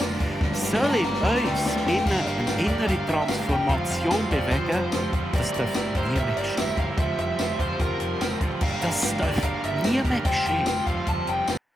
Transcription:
Already playing: D3 A#3 D4
0.00 F1 F3 A#3 D4 F4, snare
0.20 G1 G2 G3 A#3 D4, kick, closed hi-hat
0.41 G1 G2 G3 A#3 D4, kick, snare
0.52 snare
0.61 G1 G3 A#3 D4, snare
0.73 snare
0.82 G2 G3 A#3 D4 F5 A#5, snare
0.93 snare
1.02 G1 G3 A#3 D4 F5 A#5, snare
1.14 snare
1.23 D2 D3 F3 A3 D4 F5, kick, snare
1.27 A#5
1.35 snare
1.44 D2 A3 D5 G5, snare
1.55 snare
1.63 D2 F3 A3 D4 F4 D5, snare
1.67 G5
1.76 snare
1.84 F1 A3 D4, snare
1.88 G5
1.97 snare
2.05 G1 G3 A#3 D4 G4 A#4 F5, kick, crash
2.25 G1 F5, closed hi-hat
2.45 G1 G3 A#3 D4 G4 A#4, snare, closed hi-hat, tambourine
2.66 G1 G3 A#3 D4 G4 A#4 D5, kick, closed hi-hat
2.86 G1 G3 A#3 D4 G4 A#4 F5, kick, closed hi-hat
3.07 G1 E5, closed hi-hat
3.28 G1 G3 A#3 D4 G4 A#4 F5, snare, closed hi-hat, tambourine
3.48 G1 G3 A#3 D4 G4 A#4 G5, kick, closed hi-hat
3.69 F1 F3 G3 C4 F4 G4 C5 F5, kick, closed hi-hat
3.89 F1 F5, closed hi-hat
4.10 F1 F3 G3 C4 F4 G4 C5, snare, closed hi-hat, tambourine
4.31 F1 F3 G3 C4 F4 G4 C5 D5, kick, closed hi-hat
4.51 F1 F3 G3 C4 F4 G4 C5, kick, closed hi-hat
4.72 F1, closed hi-hat
4.92 F1 F3 G3 C4 F4 G4 C5, snare, closed hi-hat, tambourine
5.13 F1 F3 G3 C4 F4 G4 C5, kick, closed hi-hat
5.33 G1 G3 A#3 C4 E4 G4 A#4 D5, kick, closed hi-hat
5.54 G1 D5, closed hi-hat
5.74 G1 G3 A#3 C4 E4 G4 A#4, snare, closed hi-hat, tambourine
5.95 G1 G3 A#3 C4 E4 G4 A#4 C5, kick, closed hi-hat
6.15 G1 G3 A#3 C4 E4 G4 A#4 E5, kick, closed hi-hat
6.36 G1 D5, closed hi-hat
6.56 G1 G3 A#3 C4 E4 G4 A#4 E5, snare, closed hi-hat, tambourine
6.76 G1 G3 A#3 C4 E4 G4 A#4 F5, kick, closed hi-hat
6.97 F1 F3 G3 C4 F4 G4 C5 E5, kick, closed hi-hat
7.18 F1 E5, closed hi-hat
7.38 F1 F3 G3 C4 F4 G4 C5, snare, closed hi-hat, tambourine
7.58 F1 F3 G3 C4 F4 G4 C5, kick, closed hi-hat
7.79 F1 F3 G3 C4 F4 G4 A#4 C5, kick, closed hi-hat
8.00 F1, closed hi-hat
8.20 F1 F3 G3 C4 F4 G4 C5, snare, closed hi-hat, tambourine
8.41 A1 F3 G3 C4 F4 G4 C5, kick, closed hi-hat
8.61 G1 G3 A#3 D4 G4 A#4 F5, kick, crash
8.82 G1 F5, closed hi-hat
9.02 G1 G3 A#3 D4 G4 A#4, snare, closed hi-hat, tambourine
9.22 G1 G3 A#3 D4 G4 A#4 D5, kick, closed hi-hat
9.42 G1 G3 A#3 D4 G4 A#4 F5, kick, closed hi-hat
9.64 G1 E5, closed hi-hat
9.84 G1 G3 A#3 D4 G4 A#4, snare, closed hi-hat, tambourine
10.05 G1 G3 A#3 D4 G4 A#4, kick, closed hi-hat
10.25 F1 F3 G3 C4 F4 G4 C5 G5, kick, closed hi-hat
10.46 F1 G5, closed hi-hat
10.66 F1 F3 G3 C4 F4 G4 C5, snare, closed hi-hat, tambourine
10.86 F1 F3 G3 C4 F4 G4 C5 F5, kick, closed hi-hat
11.07 F1 F3 G3 C4 F4 G4 C5 A5, kick, closed hi-hat
11.27 F1 G5, closed hi-hat
11.47 F1 F3 G3 C4 F4 G4 C5, snare, closed hi-hat, tambourine

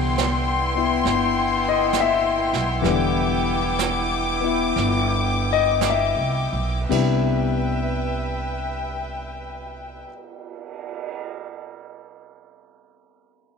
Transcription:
Already playing: C2 D3 E3 G3 B3 E4 D5 G5 C6
0.18 snare, hi-hat pedal
0.75 B3 E4
1.05 G1, brush sweep, snare
1.69 D#5
1.93 snare, hi-hat pedal
2.00 E5
2.53 B1, snare
2.82 E1 E3 G3 B3 D6, brush sweep, snare
2.86 D3
3.79 snare, hi-hat pedal
4.41 B3 E4
4.76 G1, brush sweep, snare
5.53 D#5
5.81 snare, hi-hat pedal
5.90 E5
6.17 C2
6.53 B1
6.88 C2 C3 G3 B3 D4 E4 B4 E5 G5, kick, crash
7.66 cymbal swell

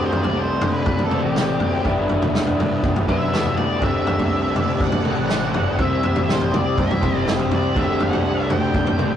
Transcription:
Already playing: D2 A2 D3 G3 C4
0.06 C5
0.12 floor tom
0.23 C2 D5, floor tom
0.39 C5
0.61 D3, floor tom, mid tom
0.72 B4
0.86 D2, kick, floor tom
0.99 floor tom
1.04 A4
1.11 D2 A2 D3 G3 C4, mid tom
1.22 A1 G4
1.35 D2 A2 D3 G3 C4, snare, mid tom
1.60 D2, floor tom
1.85 G1 G2 D3 G3 B3 D4 E4, kick, floor tom
2.09 floor tom
2.22 E1, floor tom, mid tom
2.35 snare
2.47 floor tom
2.59 G2, floor tom, mid tom
2.83 G1, kick, floor tom
2.96 floor tom
3.08 F#2 G2 D3 G3 B3 D4 E4 E5, kick, floor tom, mid tom
3.32 E2 G2 D3 G3 B3 D4 E4, snare, mid tom
3.45 floor tom
3.57 D2 D5, floor tom
3.82 D1 D2 A2 D3 G3 C4 A4 D5 E5, kick, floor tom
4.07 floor tom
4.19 C2, floor tom
4.56 D2, floor tom, mid tom
4.80 D1 F#5, kick, floor tom
4.92 floor tom
5.04 D2 A2 D3 G3 C4, mid tom
5.18 A1
5.29 D2 A2 D3 G3 C4, snare, mid tom
5.54 G1, floor tom
5.78 C2 C3 E3 G3 C4 E4 G4 C5 E5, kick, floor tom
6.03 floor tom
6.16 A1, floor tom, mid tom
6.29 C5, snare
6.41 floor tom
6.52 C2 D5, floor tom, mid tom
6.78 C2 E5, kick, floor tom
6.91 floor tom
7.02 C3 G3 C4 E4 G4 C5, kick, floor tom, mid tom
7.14 G1
7.26 C3 G3 C4 E4 G4 C5, snare, mid tom
7.39 floor tom
7.51 C2, floor tom
7.55 D5
7.75 D1 D2 A2 D3 G3 A3 C4 D4 E5, kick, floor tom
8.00 F#5, floor tom
8.13 C2, floor tom
8.50 D2 G5, floor tom, mid tom
8.74 D1, kick, floor tom
8.87 floor tom
8.98 D2 A2 D3 G3 C4, mid tom
9.12 A1

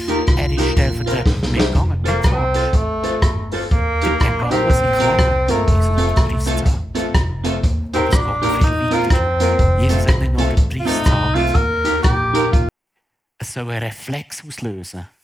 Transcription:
Already playing: D#2 F4
0.08 A#3 D#4 G4 A#4, closed hi-hat
0.27 C2, kick, cross-stick, closed hi-hat
0.57 A#3 D#4 G4 A#4, closed hi-hat
0.76 A#1 A#4 C5, kick, closed hi-hat
1.06 C4 F4 A#4 C5, closed hi-hat
1.26 C2, kick, snare
1.43 snare
1.56 C4 E4 G4 C5, snare
1.75 F1, kick, closed hi-hat
2.04 A#3 C4 F4 A4 C5, closed hi-hat
2.23 C2 C4, muted clean electric guitar stroke, kick, cross-stick, closed hi-hat
2.54 C4 F4 A4 C5, closed hi-hat
2.73 A1 A3, kick, closed hi-hat
3.03 C4 F4 A4 C5, closed hi-hat
3.22 G1, kick, cross-stick, closed hi-hat
3.52 C4 F4 A4 C5, open hi-hat
3.71 D#2 A#3, kick, closed hi-hat
4.01 A#3 D#4 G4 A#4, closed hi-hat
4.20 A#1, muted clean electric guitar stroke, kick, cross-stick, closed hi-hat
4.43 D4
4.50 A#3 C4 D#4 G4 A#4, closed hi-hat
4.70 A#1 F4 A#4, kick, closed hi-hat
4.99 A#3 C4 F4 A#4, closed hi-hat
5.18 C2, kick, cross-stick, closed hi-hat
5.48 G1 A3 A#3 C4 F4 A#4, closed hi-hat
5.68 F1, kick, closed hi-hat
5.97 A3 C4 F4 A4, closed hi-hat
6.16 C2, muted clean electric guitar stroke, kick, cross-stick, closed hi-hat
6.46 A3 C4 F4 A4, closed hi-hat
6.66 A1, kick, closed hi-hat
6.95 A3 C4 F4 A4, closed hi-hat
7.14 F1, kick, cross-stick, closed hi-hat
7.44 A3 C4 F4 A4, closed hi-hat
7.63 D#2, kick, closed hi-hat
7.94 A#3 C4 D#4 G4 A#4, closed hi-hat
8.12 A#1 D4, muted clean electric guitar stroke, kick, cross-stick, closed hi-hat
8.42 A#3 D#4 G4 A#4, closed hi-hat
8.61 A#1 D#4 F4 A#4, kick, closed hi-hat
8.90 A#3 C4 F4 A#4, closed hi-hat
9.10 F2 C4, kick, cross-stick, closed hi-hat
9.40 A#3 C4 F4 A#4, closed hi-hat
9.59 F1, kick, closed hi-hat
9.89 A3 C4 F4 A4, closed hi-hat
10.08 C2, muted clean electric guitar stroke, kick, cross-stick, closed hi-hat
10.38 A3 C4 F4 A4, closed hi-hat
10.57 A1, kick, closed hi-hat
10.80 F4
10.85 A3 C4 D#4 F4 A4, closed hi-hat
11.06 C2, kick, cross-stick, closed hi-hat
11.35 A3 C4 F4 A4, open hi-hat
11.55 D#2 A#4, kick, closed hi-hat
11.84 A#3 D#4 G4 A#4, closed hi-hat
12.03 A#1 G4, muted clean electric guitar stroke, kick, cross-stick, closed hi-hat
12.33 A#3 D#4 G4 A#4, closed hi-hat
12.52 A#1 F4 A#4, kick, closed hi-hat

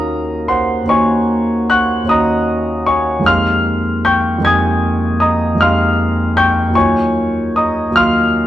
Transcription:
Already playing: D#2 A#3 C#4 D#4 F#4 A#4 F5 A#5
0.48 C5 F#5 C6
0.82 D#2 A#3 C#4
0.88 D#4 F#4 C#5 G#5 C#6
1.70 F#5 C#6 F#6
2.03 D#2 A#3 C#4
2.09 D#4 F#4 D#5 A#5 D#6
2.86 C#5 G#5 C#6
3.19 F2 G#3 A#3
3.24 D#4 G4 F5 F6
3.28 C6
4.05 G5 C#6 G6
4.38 F2 G#3 A#3
4.43 D#4 G4 G#5 D#6 G#6
5.20 D#5 A#5 D#6
5.55 F2 G#3 A#3
5.59 D#4 G4 F5 C6 F6
6.37 G5 C#6 G6
6.68 D#2 F#3
6.73 A#3 D#4 F4 G#5 C#6
6.77 C#5
7.56 D#5 A#5 D#6
7.89 D#2 F#3 A#3
7.94 D#4 F4 F5 C6 F6

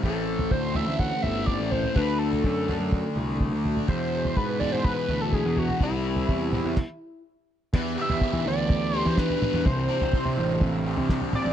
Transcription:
Already playing: C4 E4 C5
0.03 A1 A2 E3 A3 A4, kick, floor tom
0.39 floor tom
0.51 D2 C5, kick
0.75 A2 E3 A3 E5, floor tom
0.88 D2
0.99 F#5, kick, floor tom
1.22 G1 E5, floor tom
1.46 D5, kick
1.60 A1
1.71 C5, floor tom
1.84 floor tom
1.95 D2 D3 F#3 A3 D4 A4 B4 D5, kick, floor tom
2.19 A4
2.33 floor tom
2.44 F#2, kick
2.67 D3 A3 D4, floor tom
2.80 F#2
2.92 kick, floor tom
3.16 C2, floor tom
3.41 kick
3.52 D2
3.65 floor tom
3.77 floor tom
3.88 E2 B2 E3 G#3 G#4 C5 B5, kick, floor tom
4.25 floor tom
4.36 G#2 B4, kick
4.60 E2 B2 E3 D5, floor tom
4.72 G#2 C5
4.84 B4, kick, floor tom
5.08 D2, floor tom
5.21 A4
5.33 G#4, kick
5.46 E2
5.57 F#4, floor tom
5.69 floor tom
5.80 C2 C3 G3 C4 E4 G4 C5, kick, floor tom
5.92 floor tom
6.16 floor tom
6.29 E2, kick
6.53 C3 G3 C4, floor tom, mid tom
6.65 E2
6.77 kick, crash
7.73 E2 E3 B3 D4 G4 B4, kick, floor tom, crash
7.98 G4 E5
8.10 E2, floor tom
8.21 B3, kick
8.33 E3, floor tom
8.45 D2 E3 D5
8.70 B3, kick, floor tom
8.94 G4
8.98 C5
9.06 E3, floor tom
9.17 D4 B4, kick, snare
9.30 floor tom
9.42 B3, floor tom, mid tom
9.54 E2, mid tom
9.66 C2 C3 C4 G4 C5, kick, floor tom
9.89 G4
10.01 C2, floor tom
10.13 C4, kick
10.25 C3, floor tom
10.37 A1 E3
10.61 C4, kick, floor tom
10.86 G4
10.97 C3, floor tom
11.09 D4, kick, snare
11.21 floor tom
11.33 C4 D5, floor tom, mid tom
11.45 A1, mid tom

